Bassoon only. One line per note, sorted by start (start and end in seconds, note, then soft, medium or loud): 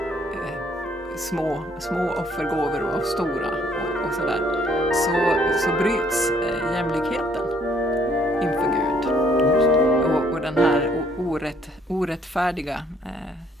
0.00 0.30 E2 medium
0.37 0.80 F2 medium
0.85 1.28 F2 medium
1.33 1.77 F2 medium
1.83 2.25 A#2 medium
2.31 2.73 A#2 medium
2.79 3.21 A#2 medium
3.27 3.67 D2 medium
3.73 4.14 D2 medium
4.20 4.62 D2 loud
4.67 5.02 D#2 loud
5.14 5.57 E2 loud
5.62 6.06 F2 loud
6.11 6.55 A#2 medium
6.62 7.06 A#2 medium
7.11 7.55 A#2 medium
7.61 8.59 A#2 medium
8.58 9.05 D2 loud
9.05 10.06 D#2 loud
10.05 10.31 F2 loud
10.57 10.78 A#2 loud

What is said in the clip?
eh, små, små offergåvor och stora och, och sådär, så, så bryts eh, jämlikheten inför Gud. Och, och den här orätt, orättfärdiga, eh,